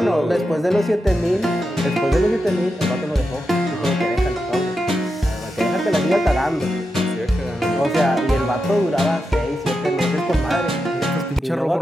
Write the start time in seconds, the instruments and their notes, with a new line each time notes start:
0.00 steel-string acoustic guitar A#2, hollow-body jazz guitar C#4
0.35 steel-string acoustic guitar F3 G#3 A#3 C#4
0.70 steel-string acoustic guitar F3 G#3 A#3 C#4
1.07 steel-string acoustic guitar A#2, kick, ride
1.25 ride
1.42 steel-string acoustic guitar F3 G#3 A#3 C#4, hollow-body jazz guitar F4, ride
1.62 hollow-body jazz guitar D#4
1.77 steel-string acoustic guitar F3 G#3 A#3 C#4, hollow-body jazz guitar C#4, snare, ride
1.96 hollow-body jazz guitar F4
2.12 steel-string acoustic guitar D#3, hollow-body jazz guitar F#4, kick, ride
2.46 steel-string acoustic guitar D#3 F#3 A#3 C#4, ride
2.81 steel-string acoustic guitar D#3 F#3 A#3 C#4, snare, ride
3.15 steel-string acoustic guitar C#3, kick, ride
3.34 ride
3.49 steel-string acoustic guitar F3 G#3 C4 C#4, hollow-body jazz guitar F4, ride
3.67 hollow-body jazz guitar D#4
3.83 steel-string acoustic guitar F3 G#3 C4 C#4, hollow-body jazz guitar C#4, snare, ride
4.00 hollow-body jazz guitar F4
4.17 steel-string acoustic guitar C3, hollow-body jazz guitar F#4, kick, ride
4.36 hollow-body jazz guitar F4
4.52 steel-string acoustic guitar F#3 G#3 C4 D#4, hollow-body jazz guitar F#4, ride
4.77 hollow-body jazz guitar F4
4.87 steel-string acoustic guitar F#3 G#3 C4 D#4, hollow-body jazz guitar D#4, snare, ride
5.23 steel-string acoustic guitar D#3, kick, ride
5.42 ride
5.58 steel-string acoustic guitar F#3 A#3 C#4 D#4, hollow-body jazz guitar F4, ride
5.79 hollow-body jazz guitar D#4
5.92 steel-string acoustic guitar F#3 A#3 C#4 D#4, hollow-body jazz guitar C#4, snare, ride
6.11 hollow-body jazz guitar F4
6.26 steel-string acoustic guitar C3, hollow-body jazz guitar F#4, kick, ride
6.60 steel-string acoustic guitar F#3 A#3 C4 D#4, ride
6.94 steel-string acoustic guitar F#3 A#3 C4 D#4, snare, ride
7.28 steel-string acoustic guitar F2, kick, ride
7.46 ride
7.62 steel-string acoustic guitar F3 A3 C4 D#4, hollow-body jazz guitar F4, ride
7.85 hollow-body jazz guitar D#4
7.94 steel-string acoustic guitar F3 A3 C4 D#4, hollow-body jazz guitar F4, snare, ride
8.17 hollow-body jazz guitar D#4
8.29 steel-string acoustic guitar A#2, hollow-body jazz guitar C#4, kick, ride
8.63 steel-string acoustic guitar F3 G#3 A#3 C#4, ride
8.98 steel-string acoustic guitar F3 G#3 A#3 C#4, snare, ride
9.32 steel-string acoustic guitar C#3, hollow-body jazz guitar A#4, kick, ride
9.66 steel-string acoustic guitar F3 G#3 A#3 C#4, hollow-body jazz guitar G#4, snare, ride
9.85 hollow-body jazz guitar F#4
9.99 steel-string acoustic guitar F3 G#3 A#3 C#4, hollow-body jazz guitar G#4, snare, ride
10.18 hollow-body jazz guitar F4
10.30 hollow-body jazz guitar D#4 F4
10.34 steel-string acoustic guitar A#2, kick, ride
10.50 hollow-body jazz guitar C#4, ride
10.68 steel-string acoustic guitar C#3 F3 A#3 C4, snare, ride
10.85 hollow-body jazz guitar F4
11.02 steel-string acoustic guitar C#3 F3 A#3 C4, hollow-body jazz guitar C#4, snare, ride